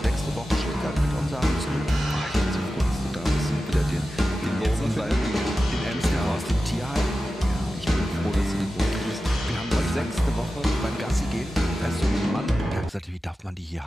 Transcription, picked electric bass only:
X:1
M:4/4
L:1/8
Q:1/4=130
K:Clyd
V:1 name="Picked electric bass" clef=bass
G,,,2 B,,, B,,, D,,2 E,, D,, | D,,2 F,,2 C,,2 D,,2 | D,,2 F,, F,, A,,2 B,, C,, | C,,2 E,,2 A,,,2 C,,2 |
C,,2 E,, E,, G,,2 A,,2 | C,,2 E,,2 A,,,2 C,,2 | C,,2 E,, E,, G,,2 A,,2 |]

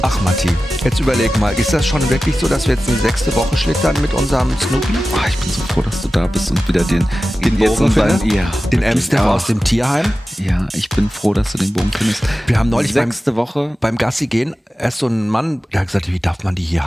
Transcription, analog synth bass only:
X:1
M:4/4
L:1/16
Q:1/4=138
K:none
V:1 name="Analog synth bass" clef=bass
z ^F,,, ^F,, F,,, z F,,, F,,, F,,, z F,,, F,, F,,, z B,,, B,,, B,,, | z ^F,,, F,,, F,,, z F,,, F,,, F,,, z F,,, F,,, F,,, z F,,, F,,, E,,, | z ^F,,, ^F,, F,,, z F,,, F,,, F,,, z F,,, F,, F,,, z B,,, B,,, B,,, | z ^F,,, F,,, F,,, z F,,, F,,, F,,, z F,,, F,,, F,,, z F,,, F,,, E,,, |
z ^F,,, ^F,, F,,, z F,,, F,,, F,,, z F,,, F,, F,,, z B,,, B,,, B,,, | z16 | z16 | ^F,,, z2 F,,,2 z8 z3 |]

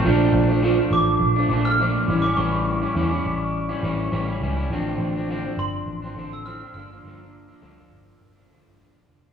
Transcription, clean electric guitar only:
X:1
M:4/4
L:1/16
Q:"Swing 16ths" 1/4=103
K:Bblyd
V:1 name="Clean electric guitar"
[B,,F,A,D]3 [F,A,D] [B,,F,A,D] [F,A,D]4 [F,A,D] [B,,F,A,D]2 [B,,F,A,D]2 [E,G,^CE] [G,CE] | [A,,E,G,^CE]3 [G,CE] [A,,E,G,CE] [G,CE]4 [G,CE] [E,G,CE]2 [A,,E,G,CE] [G,CE] [E,G,CE] [G,CE] | [A,,D,F,CD]3 [F,CD] [A,,D,F,CD] [F,CD]4 [F,CD] [D,F,CD]2 [A,,D,F,CD] [F,CD] [D,F,B,D] [F,B,D] | [G,,D,F,B,D] [F,B,D]2 [F,B,D] [G,,D,F,B,D] [F,B,D]4 [F,B,D] [D,F,B,D]2 [G,,D,F,B,D] [F,B,D] [D,F,B,D] [F,B,D] |]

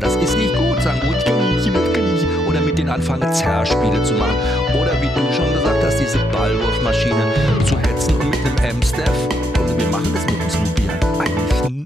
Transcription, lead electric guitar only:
X:1
M:4/4
L:1/16
Q:1/4=123
K:Bdor
V:1 name="Lead electric guitar"
A2 B2 d2 e2 e d2 B3 A2- | A6 z8 z2 | A2 B4 d2 e2 d4 c2- | c2 B2 A2 B2 c6 z2 |
z16 | z16 |]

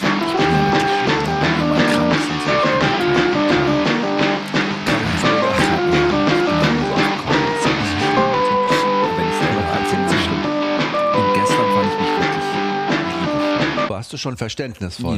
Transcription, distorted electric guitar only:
X:1
M:4/4
L:1/8
Q:1/4=173
K:Gmix
V:1 name="Distorted electric guitar" clef=bass
[G,,D,G,] [G,,D,] [G,,D,] [G,,D,G,] [G,,D,] [G,,D,G,] [G,,D,] [G,,D,] | [G,,D,G,] [G,,D,] [G,,D,G,] [G,,D,] [D,A,D] [D,A,D] [D,A,D] [D,A,] | [G,,D,G,] [G,,D,] [G,,D,] [G,,D,G,] [G,,D,] [G,,D,G,] [G,,D,] [G,,D,] | [G,,D,G,] [G,,D,] [G,,D,G,] [G,,D,] [G,,D,] [G,,D,G,] [C,G,C] [C,G,] |
[G,,D,G,] [G,,D,] [G,,D,] [G,,D,G,] [G,,D,] [G,,D,G,] [G,,D,] [G,,D,] | [G,,D,G,] [G,,D,] [G,,D,G,] [G,,D,] [D,A,D] [D,A,D] [D,A,D] [D,A,] | [G,,D,G,] [G,,D,] [G,,D,] [G,,D,G,] [G,,D,] [G,,D,G,] [G,,D,] [G,,D,] | [G,,D,G,] [G,,D,] [G,,D,] [G,,D,G,] [G,,D,] [G,,D,G,] [E,,B,,E,] [E,,B,,] |
[G,,D,G,] [G,,D,] [G,,D,] [G,,D,G,] [G,,D,] [G,,D,G,] [G,,D,] [G,,D,] | [G,,D,G,] [G,,D,] [G,,D,] [G,,D,G,] [G,,D,] [G,,D,G,] [E,,B,,E,] [E,,B,,] |]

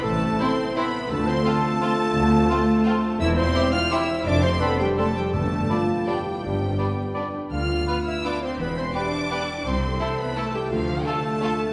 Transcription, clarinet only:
X:1
M:3/4
L:1/8
Q:1/4=168
K:Ddor
V:1 name="Clarinet"
A2 c2 B2 | A c A4- | A6 | e c2 f e2 |
d c B G A G | A3 z G2- | G4- G z | f3 e d c |
B c d4 | c3 B A G | F2 A4 |]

